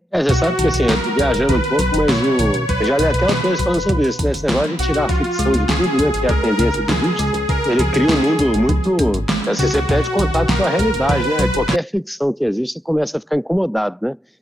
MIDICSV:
0, 0, Header, 1, 5, 480
1, 0, Start_track
1, 0, Tempo, 600000
1, 232, Time_signature, 4, 2, 24, 8
1, 9406, End_track
2, 0, Start_track
2, 0, Title_t, "Supersaw synth"
2, 0, Program_c, 0, 81
2, 236, Note_on_c, 0, 66, 94
2, 714, Note_on_c, 0, 70, 101
2, 729, Note_off_c, 0, 66, 0
2, 1191, Note_on_c, 0, 71, 110
2, 1207, Note_off_c, 0, 70, 0
2, 1640, Note_off_c, 0, 71, 0
2, 1672, Note_on_c, 0, 73, 111
2, 2151, Note_on_c, 0, 71, 107
2, 2167, Note_off_c, 0, 73, 0
2, 2384, Note_off_c, 0, 71, 0
2, 2394, Note_on_c, 0, 71, 102
2, 3321, Note_off_c, 0, 71, 0
2, 3831, Note_on_c, 0, 66, 90
2, 4070, Note_on_c, 0, 65, 100
2, 4079, Note_off_c, 0, 66, 0
2, 4551, Note_on_c, 0, 68, 107
2, 4565, Note_off_c, 0, 65, 0
2, 5033, Note_on_c, 0, 70, 118
2, 5046, Note_off_c, 0, 68, 0
2, 5512, Note_on_c, 0, 68, 103
2, 5527, Note_off_c, 0, 70, 0
2, 5992, Note_on_c, 0, 70, 111
2, 6006, Note_off_c, 0, 68, 0
2, 6235, Note_on_c, 0, 68, 99
2, 6239, Note_off_c, 0, 70, 0
2, 7162, Note_off_c, 0, 68, 0
2, 7672, Note_on_c, 0, 66, 86
2, 7905, Note_off_c, 0, 66, 0
2, 7915, Note_on_c, 0, 66, 93
2, 8398, Note_on_c, 0, 70, 97
2, 8408, Note_off_c, 0, 66, 0
2, 8843, Note_off_c, 0, 70, 0
2, 8877, Note_on_c, 0, 71, 111
2, 9357, Note_on_c, 0, 73, 111
2, 9369, Note_off_c, 0, 71, 0
2, 9406, Note_off_c, 0, 73, 0
2, 9406, End_track
3, 0, Start_track
3, 0, Title_t, "Synth arpeggio sound"
3, 0, Program_c, 1, 84
3, 231, Note_on_c, 1, 47, 81
3, 429, Note_off_c, 1, 47, 0
3, 472, Note_on_c, 1, 51, 75
3, 700, Note_off_c, 1, 51, 0
3, 713, Note_on_c, 1, 54, 74
3, 910, Note_off_c, 1, 54, 0
3, 952, Note_on_c, 1, 47, 73
3, 1149, Note_off_c, 1, 47, 0
3, 1192, Note_on_c, 1, 51, 97
3, 1389, Note_off_c, 1, 51, 0
3, 1432, Note_on_c, 1, 54, 102
3, 1629, Note_off_c, 1, 54, 0
3, 1672, Note_on_c, 1, 47, 74
3, 1869, Note_off_c, 1, 47, 0
3, 1912, Note_on_c, 1, 51, 79
3, 2140, Note_off_c, 1, 51, 0
3, 2153, Note_on_c, 1, 54, 82
3, 2349, Note_off_c, 1, 54, 0
3, 2392, Note_on_c, 1, 47, 73
3, 2589, Note_off_c, 1, 47, 0
3, 2632, Note_on_c, 1, 51, 100
3, 2829, Note_off_c, 1, 51, 0
3, 2872, Note_on_c, 1, 54, 97
3, 3069, Note_off_c, 1, 54, 0
3, 3112, Note_on_c, 1, 47, 80
3, 3309, Note_off_c, 1, 47, 0
3, 3352, Note_on_c, 1, 51, 74
3, 3580, Note_off_c, 1, 51, 0
3, 3593, Note_on_c, 1, 54, 75
3, 3790, Note_off_c, 1, 54, 0
3, 3832, Note_on_c, 1, 47, 77
3, 4029, Note_off_c, 1, 47, 0
3, 4071, Note_on_c, 1, 53, 98
3, 4269, Note_off_c, 1, 53, 0
3, 4312, Note_on_c, 1, 56, 99
3, 4509, Note_off_c, 1, 56, 0
3, 4553, Note_on_c, 1, 49, 76
3, 4749, Note_off_c, 1, 49, 0
3, 4792, Note_on_c, 1, 53, 73
3, 5020, Note_off_c, 1, 53, 0
3, 5032, Note_on_c, 1, 56, 84
3, 5229, Note_off_c, 1, 56, 0
3, 5272, Note_on_c, 1, 49, 76
3, 5469, Note_off_c, 1, 49, 0
3, 5513, Note_on_c, 1, 53, 99
3, 5709, Note_off_c, 1, 53, 0
3, 5753, Note_on_c, 1, 56, 100
3, 5950, Note_off_c, 1, 56, 0
3, 5993, Note_on_c, 1, 49, 78
3, 6189, Note_off_c, 1, 49, 0
3, 6233, Note_on_c, 1, 53, 76
3, 6461, Note_off_c, 1, 53, 0
3, 6473, Note_on_c, 1, 56, 75
3, 6669, Note_off_c, 1, 56, 0
3, 6712, Note_on_c, 1, 49, 75
3, 6909, Note_off_c, 1, 49, 0
3, 6952, Note_on_c, 1, 53, 100
3, 7149, Note_off_c, 1, 53, 0
3, 7192, Note_on_c, 1, 61, 77
3, 7389, Note_off_c, 1, 61, 0
3, 7432, Note_on_c, 1, 56, 97
3, 7660, Note_off_c, 1, 56, 0
3, 7673, Note_on_c, 1, 49, 78
3, 7791, Note_off_c, 1, 49, 0
3, 7911, Note_on_c, 1, 47, 81
3, 8109, Note_off_c, 1, 47, 0
3, 8152, Note_on_c, 1, 51, 76
3, 8380, Note_off_c, 1, 51, 0
3, 8392, Note_on_c, 1, 54, 77
3, 8589, Note_off_c, 1, 54, 0
3, 8633, Note_on_c, 1, 47, 75
3, 8829, Note_off_c, 1, 47, 0
3, 8873, Note_on_c, 1, 51, 100
3, 9069, Note_off_c, 1, 51, 0
3, 9113, Note_on_c, 1, 54, 99
3, 9309, Note_off_c, 1, 54, 0
3, 9354, Note_on_c, 1, 47, 74
3, 9406, Note_off_c, 1, 47, 0
3, 9406, End_track
4, 0, Start_track
4, 0, Title_t, "Analog synth bass"
4, 0, Program_c, 2, 38
4, 233, Note_on_c, 2, 35, 99
4, 328, Note_off_c, 2, 35, 0
4, 472, Note_on_c, 2, 35, 89
4, 568, Note_off_c, 2, 35, 0
4, 592, Note_on_c, 2, 35, 83
4, 687, Note_off_c, 2, 35, 0
4, 712, Note_on_c, 2, 35, 98
4, 808, Note_off_c, 2, 35, 0
4, 953, Note_on_c, 2, 35, 93
4, 1048, Note_off_c, 2, 35, 0
4, 1072, Note_on_c, 2, 30, 82
4, 1168, Note_off_c, 2, 30, 0
4, 1193, Note_on_c, 2, 35, 100
4, 1288, Note_off_c, 2, 35, 0
4, 1432, Note_on_c, 2, 35, 95
4, 1527, Note_off_c, 2, 35, 0
4, 1551, Note_on_c, 2, 30, 81
4, 1647, Note_off_c, 2, 30, 0
4, 1672, Note_on_c, 2, 35, 94
4, 1767, Note_off_c, 2, 35, 0
4, 1912, Note_on_c, 2, 35, 96
4, 2008, Note_off_c, 2, 35, 0
4, 2032, Note_on_c, 2, 35, 82
4, 2127, Note_off_c, 2, 35, 0
4, 2153, Note_on_c, 2, 35, 101
4, 2248, Note_off_c, 2, 35, 0
4, 2393, Note_on_c, 2, 35, 91
4, 2488, Note_off_c, 2, 35, 0
4, 2512, Note_on_c, 2, 35, 78
4, 2608, Note_off_c, 2, 35, 0
4, 2633, Note_on_c, 2, 35, 102
4, 2728, Note_off_c, 2, 35, 0
4, 2873, Note_on_c, 2, 35, 91
4, 2968, Note_off_c, 2, 35, 0
4, 2993, Note_on_c, 2, 30, 81
4, 3088, Note_off_c, 2, 30, 0
4, 3113, Note_on_c, 2, 35, 99
4, 3208, Note_off_c, 2, 35, 0
4, 3353, Note_on_c, 2, 35, 90
4, 3448, Note_off_c, 2, 35, 0
4, 3474, Note_on_c, 2, 30, 79
4, 3569, Note_off_c, 2, 30, 0
4, 3594, Note_on_c, 2, 35, 94
4, 3689, Note_off_c, 2, 35, 0
4, 3834, Note_on_c, 2, 35, 95
4, 3929, Note_off_c, 2, 35, 0
4, 3954, Note_on_c, 2, 35, 78
4, 4049, Note_off_c, 2, 35, 0
4, 4073, Note_on_c, 2, 37, 98
4, 4168, Note_off_c, 2, 37, 0
4, 4314, Note_on_c, 2, 37, 91
4, 4408, Note_off_c, 2, 37, 0
4, 4433, Note_on_c, 2, 37, 81
4, 4528, Note_off_c, 2, 37, 0
4, 4553, Note_on_c, 2, 37, 98
4, 4648, Note_off_c, 2, 37, 0
4, 4793, Note_on_c, 2, 37, 92
4, 4888, Note_off_c, 2, 37, 0
4, 4913, Note_on_c, 2, 32, 81
4, 5008, Note_off_c, 2, 32, 0
4, 5033, Note_on_c, 2, 37, 100
4, 5128, Note_off_c, 2, 37, 0
4, 5273, Note_on_c, 2, 37, 91
4, 5368, Note_off_c, 2, 37, 0
4, 5393, Note_on_c, 2, 32, 80
4, 5488, Note_off_c, 2, 32, 0
4, 5513, Note_on_c, 2, 37, 96
4, 5608, Note_off_c, 2, 37, 0
4, 5752, Note_on_c, 2, 37, 93
4, 5848, Note_off_c, 2, 37, 0
4, 5873, Note_on_c, 2, 37, 80
4, 5968, Note_off_c, 2, 37, 0
4, 5993, Note_on_c, 2, 37, 99
4, 6088, Note_off_c, 2, 37, 0
4, 6232, Note_on_c, 2, 37, 94
4, 6328, Note_off_c, 2, 37, 0
4, 6352, Note_on_c, 2, 37, 79
4, 6448, Note_off_c, 2, 37, 0
4, 6472, Note_on_c, 2, 37, 101
4, 6567, Note_off_c, 2, 37, 0
4, 6712, Note_on_c, 2, 37, 93
4, 6808, Note_off_c, 2, 37, 0
4, 6832, Note_on_c, 2, 32, 82
4, 6928, Note_off_c, 2, 32, 0
4, 6952, Note_on_c, 2, 37, 97
4, 7048, Note_off_c, 2, 37, 0
4, 7192, Note_on_c, 2, 32, 91
4, 7288, Note_off_c, 2, 32, 0
4, 7312, Note_on_c, 2, 32, 81
4, 7408, Note_off_c, 2, 32, 0
4, 7432, Note_on_c, 2, 32, 99
4, 7528, Note_off_c, 2, 32, 0
4, 7672, Note_on_c, 2, 37, 92
4, 7768, Note_off_c, 2, 37, 0
4, 7792, Note_on_c, 2, 37, 81
4, 7888, Note_off_c, 2, 37, 0
4, 7912, Note_on_c, 2, 35, 98
4, 8008, Note_off_c, 2, 35, 0
4, 8152, Note_on_c, 2, 35, 91
4, 8247, Note_off_c, 2, 35, 0
4, 8273, Note_on_c, 2, 35, 80
4, 8368, Note_off_c, 2, 35, 0
4, 8392, Note_on_c, 2, 35, 101
4, 8488, Note_off_c, 2, 35, 0
4, 8632, Note_on_c, 2, 35, 93
4, 8728, Note_off_c, 2, 35, 0
4, 8753, Note_on_c, 2, 30, 82
4, 8848, Note_off_c, 2, 30, 0
4, 8873, Note_on_c, 2, 35, 99
4, 8968, Note_off_c, 2, 35, 0
4, 9112, Note_on_c, 2, 35, 93
4, 9207, Note_off_c, 2, 35, 0
4, 9234, Note_on_c, 2, 30, 80
4, 9329, Note_off_c, 2, 30, 0
4, 9353, Note_on_c, 2, 35, 95
4, 9406, Note_off_c, 2, 35, 0
4, 9406, End_track
5, 0, Start_track
5, 0, Title_t, "Drums"
5, 232, Note_on_c, 9, 42, 54
5, 233, Note_on_c, 9, 36, 110
5, 312, Note_off_c, 9, 42, 0
5, 313, Note_off_c, 9, 36, 0
5, 351, Note_on_c, 9, 42, 27
5, 431, Note_off_c, 9, 42, 0
5, 471, Note_on_c, 9, 42, 89
5, 551, Note_off_c, 9, 42, 0
5, 591, Note_on_c, 9, 42, 50
5, 671, Note_off_c, 9, 42, 0
5, 712, Note_on_c, 9, 38, 109
5, 712, Note_on_c, 9, 42, 51
5, 792, Note_off_c, 9, 38, 0
5, 792, Note_off_c, 9, 42, 0
5, 832, Note_on_c, 9, 42, 26
5, 912, Note_off_c, 9, 42, 0
5, 952, Note_on_c, 9, 42, 89
5, 953, Note_on_c, 9, 36, 58
5, 1032, Note_off_c, 9, 42, 0
5, 1033, Note_off_c, 9, 36, 0
5, 1072, Note_on_c, 9, 42, 51
5, 1152, Note_off_c, 9, 42, 0
5, 1191, Note_on_c, 9, 42, 53
5, 1193, Note_on_c, 9, 36, 114
5, 1271, Note_off_c, 9, 42, 0
5, 1273, Note_off_c, 9, 36, 0
5, 1311, Note_on_c, 9, 42, 26
5, 1391, Note_off_c, 9, 42, 0
5, 1431, Note_on_c, 9, 42, 90
5, 1511, Note_off_c, 9, 42, 0
5, 1551, Note_on_c, 9, 42, 54
5, 1631, Note_off_c, 9, 42, 0
5, 1672, Note_on_c, 9, 38, 112
5, 1672, Note_on_c, 9, 42, 52
5, 1752, Note_off_c, 9, 38, 0
5, 1752, Note_off_c, 9, 42, 0
5, 1791, Note_on_c, 9, 42, 26
5, 1871, Note_off_c, 9, 42, 0
5, 1911, Note_on_c, 9, 42, 95
5, 1991, Note_off_c, 9, 42, 0
5, 2032, Note_on_c, 9, 42, 52
5, 2112, Note_off_c, 9, 42, 0
5, 2152, Note_on_c, 9, 42, 54
5, 2153, Note_on_c, 9, 36, 114
5, 2232, Note_off_c, 9, 42, 0
5, 2233, Note_off_c, 9, 36, 0
5, 2272, Note_on_c, 9, 42, 26
5, 2352, Note_off_c, 9, 42, 0
5, 2392, Note_on_c, 9, 42, 92
5, 2472, Note_off_c, 9, 42, 0
5, 2512, Note_on_c, 9, 42, 52
5, 2592, Note_off_c, 9, 42, 0
5, 2633, Note_on_c, 9, 38, 115
5, 2633, Note_on_c, 9, 42, 50
5, 2713, Note_off_c, 9, 38, 0
5, 2713, Note_off_c, 9, 42, 0
5, 2753, Note_on_c, 9, 42, 26
5, 2833, Note_off_c, 9, 42, 0
5, 2873, Note_on_c, 9, 36, 62
5, 2873, Note_on_c, 9, 42, 94
5, 2953, Note_off_c, 9, 36, 0
5, 2953, Note_off_c, 9, 42, 0
5, 2993, Note_on_c, 9, 42, 53
5, 3073, Note_off_c, 9, 42, 0
5, 3113, Note_on_c, 9, 36, 121
5, 3114, Note_on_c, 9, 42, 51
5, 3193, Note_off_c, 9, 36, 0
5, 3194, Note_off_c, 9, 42, 0
5, 3234, Note_on_c, 9, 42, 26
5, 3314, Note_off_c, 9, 42, 0
5, 3353, Note_on_c, 9, 36, 103
5, 3353, Note_on_c, 9, 42, 93
5, 3433, Note_off_c, 9, 36, 0
5, 3433, Note_off_c, 9, 42, 0
5, 3472, Note_on_c, 9, 42, 55
5, 3552, Note_off_c, 9, 42, 0
5, 3592, Note_on_c, 9, 38, 120
5, 3592, Note_on_c, 9, 42, 50
5, 3672, Note_off_c, 9, 38, 0
5, 3672, Note_off_c, 9, 42, 0
5, 3712, Note_on_c, 9, 42, 26
5, 3792, Note_off_c, 9, 42, 0
5, 3832, Note_on_c, 9, 42, 93
5, 3912, Note_off_c, 9, 42, 0
5, 3953, Note_on_c, 9, 42, 52
5, 4033, Note_off_c, 9, 42, 0
5, 4073, Note_on_c, 9, 36, 116
5, 4073, Note_on_c, 9, 42, 52
5, 4153, Note_off_c, 9, 36, 0
5, 4153, Note_off_c, 9, 42, 0
5, 4193, Note_on_c, 9, 42, 26
5, 4273, Note_off_c, 9, 42, 0
5, 4312, Note_on_c, 9, 42, 90
5, 4392, Note_off_c, 9, 42, 0
5, 4431, Note_on_c, 9, 42, 51
5, 4511, Note_off_c, 9, 42, 0
5, 4552, Note_on_c, 9, 38, 121
5, 4552, Note_on_c, 9, 42, 52
5, 4632, Note_off_c, 9, 38, 0
5, 4632, Note_off_c, 9, 42, 0
5, 4671, Note_on_c, 9, 42, 26
5, 4751, Note_off_c, 9, 42, 0
5, 4790, Note_on_c, 9, 42, 91
5, 4793, Note_on_c, 9, 36, 61
5, 4870, Note_off_c, 9, 42, 0
5, 4873, Note_off_c, 9, 36, 0
5, 4912, Note_on_c, 9, 42, 52
5, 4992, Note_off_c, 9, 42, 0
5, 5032, Note_on_c, 9, 42, 52
5, 5033, Note_on_c, 9, 36, 123
5, 5112, Note_off_c, 9, 42, 0
5, 5113, Note_off_c, 9, 36, 0
5, 5152, Note_on_c, 9, 42, 25
5, 5232, Note_off_c, 9, 42, 0
5, 5272, Note_on_c, 9, 42, 89
5, 5352, Note_off_c, 9, 42, 0
5, 5392, Note_on_c, 9, 42, 53
5, 5472, Note_off_c, 9, 42, 0
5, 5512, Note_on_c, 9, 38, 119
5, 5512, Note_on_c, 9, 42, 51
5, 5592, Note_off_c, 9, 38, 0
5, 5592, Note_off_c, 9, 42, 0
5, 5632, Note_on_c, 9, 42, 25
5, 5712, Note_off_c, 9, 42, 0
5, 5752, Note_on_c, 9, 42, 92
5, 5832, Note_off_c, 9, 42, 0
5, 5873, Note_on_c, 9, 42, 53
5, 5953, Note_off_c, 9, 42, 0
5, 5993, Note_on_c, 9, 36, 115
5, 5993, Note_on_c, 9, 42, 50
5, 6073, Note_off_c, 9, 36, 0
5, 6073, Note_off_c, 9, 42, 0
5, 6113, Note_on_c, 9, 42, 25
5, 6193, Note_off_c, 9, 42, 0
5, 6233, Note_on_c, 9, 42, 89
5, 6313, Note_off_c, 9, 42, 0
5, 6353, Note_on_c, 9, 42, 49
5, 6433, Note_off_c, 9, 42, 0
5, 6473, Note_on_c, 9, 38, 115
5, 6473, Note_on_c, 9, 42, 49
5, 6553, Note_off_c, 9, 38, 0
5, 6553, Note_off_c, 9, 42, 0
5, 6592, Note_on_c, 9, 42, 25
5, 6672, Note_off_c, 9, 42, 0
5, 6711, Note_on_c, 9, 42, 86
5, 6713, Note_on_c, 9, 36, 59
5, 6791, Note_off_c, 9, 42, 0
5, 6793, Note_off_c, 9, 36, 0
5, 6832, Note_on_c, 9, 42, 51
5, 6912, Note_off_c, 9, 42, 0
5, 6952, Note_on_c, 9, 42, 49
5, 6953, Note_on_c, 9, 36, 119
5, 7032, Note_off_c, 9, 42, 0
5, 7033, Note_off_c, 9, 36, 0
5, 7072, Note_on_c, 9, 42, 24
5, 7152, Note_off_c, 9, 42, 0
5, 7191, Note_on_c, 9, 42, 89
5, 7192, Note_on_c, 9, 36, 106
5, 7271, Note_off_c, 9, 42, 0
5, 7272, Note_off_c, 9, 36, 0
5, 7312, Note_on_c, 9, 42, 51
5, 7392, Note_off_c, 9, 42, 0
5, 7432, Note_on_c, 9, 38, 117
5, 7432, Note_on_c, 9, 42, 50
5, 7512, Note_off_c, 9, 38, 0
5, 7512, Note_off_c, 9, 42, 0
5, 7553, Note_on_c, 9, 42, 25
5, 7633, Note_off_c, 9, 42, 0
5, 7672, Note_on_c, 9, 36, 60
5, 7672, Note_on_c, 9, 42, 90
5, 7752, Note_off_c, 9, 36, 0
5, 7752, Note_off_c, 9, 42, 0
5, 7792, Note_on_c, 9, 42, 50
5, 7872, Note_off_c, 9, 42, 0
5, 7911, Note_on_c, 9, 42, 50
5, 7912, Note_on_c, 9, 36, 112
5, 7991, Note_off_c, 9, 42, 0
5, 7992, Note_off_c, 9, 36, 0
5, 8032, Note_on_c, 9, 42, 25
5, 8112, Note_off_c, 9, 42, 0
5, 8152, Note_on_c, 9, 42, 82
5, 8232, Note_off_c, 9, 42, 0
5, 8273, Note_on_c, 9, 42, 47
5, 8353, Note_off_c, 9, 42, 0
5, 8392, Note_on_c, 9, 38, 109
5, 8392, Note_on_c, 9, 42, 47
5, 8472, Note_off_c, 9, 38, 0
5, 8472, Note_off_c, 9, 42, 0
5, 8512, Note_on_c, 9, 42, 24
5, 8592, Note_off_c, 9, 42, 0
5, 8632, Note_on_c, 9, 36, 61
5, 8633, Note_on_c, 9, 42, 85
5, 8712, Note_off_c, 9, 36, 0
5, 8713, Note_off_c, 9, 42, 0
5, 8752, Note_on_c, 9, 42, 48
5, 8832, Note_off_c, 9, 42, 0
5, 8873, Note_on_c, 9, 36, 116
5, 8873, Note_on_c, 9, 42, 48
5, 8953, Note_off_c, 9, 36, 0
5, 8953, Note_off_c, 9, 42, 0
5, 8992, Note_on_c, 9, 42, 24
5, 9072, Note_off_c, 9, 42, 0
5, 9111, Note_on_c, 9, 42, 87
5, 9191, Note_off_c, 9, 42, 0
5, 9230, Note_on_c, 9, 42, 49
5, 9310, Note_off_c, 9, 42, 0
5, 9350, Note_on_c, 9, 38, 110
5, 9350, Note_on_c, 9, 42, 48
5, 9406, Note_off_c, 9, 38, 0
5, 9406, Note_off_c, 9, 42, 0
5, 9406, End_track
0, 0, End_of_file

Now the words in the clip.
É, você sabe que assim, viajando um pouco, mas o. Já li até autores falando sobre isso, né? Esse negócio de tirar a ficção de tudo, né? Que é a tendência do digital, ele cria um mundo muito. Assim, você perde contato com a realidade, né? Qualquer ficção que existe, você começa a ficar incomodado, né?